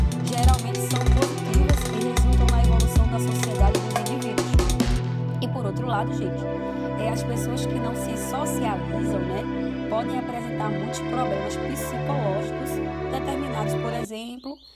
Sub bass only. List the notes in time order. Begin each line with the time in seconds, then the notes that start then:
0.43 D2
1.06 B1
1.54 B1
1.69 F#1
2.17 B1
2.96 D2
3.59 B1
4.54 F#1
4.85 F#1